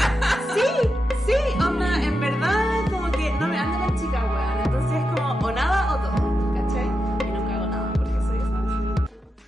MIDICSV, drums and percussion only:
0, 0, Header, 1, 2, 480
1, 0, Start_track
1, 0, Tempo, 1016949
1, 993, Time_signature, 4, 2, 24, 8
1, 4279, End_track
2, 0, Start_track
2, 0, Title_t, "Drums"
2, 393, Note_on_c, 9, 36, 90
2, 441, Note_off_c, 9, 36, 0
2, 521, Note_on_c, 9, 37, 100
2, 568, Note_off_c, 9, 37, 0
2, 754, Note_on_c, 9, 36, 102
2, 801, Note_off_c, 9, 36, 0
2, 1354, Note_on_c, 9, 36, 93
2, 1401, Note_off_c, 9, 36, 0
2, 1480, Note_on_c, 9, 37, 110
2, 1527, Note_off_c, 9, 37, 0
2, 1834, Note_on_c, 9, 36, 98
2, 1881, Note_off_c, 9, 36, 0
2, 2195, Note_on_c, 9, 36, 93
2, 2242, Note_off_c, 9, 36, 0
2, 2440, Note_on_c, 9, 37, 99
2, 2487, Note_off_c, 9, 37, 0
2, 2553, Note_on_c, 9, 36, 90
2, 2600, Note_off_c, 9, 36, 0
2, 2913, Note_on_c, 9, 36, 107
2, 2960, Note_off_c, 9, 36, 0
2, 3399, Note_on_c, 9, 37, 111
2, 3446, Note_off_c, 9, 37, 0
2, 3753, Note_on_c, 9, 36, 99
2, 3801, Note_off_c, 9, 36, 0
2, 4233, Note_on_c, 9, 36, 91
2, 4279, Note_off_c, 9, 36, 0
2, 4279, End_track
0, 0, End_of_file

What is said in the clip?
Sí, sí, onda, en verdad como que no me ando con chicas, weón, entonces es como o nada o todo, ¿cachai? Mm. Y nunca hago nada, porque soy esa personita.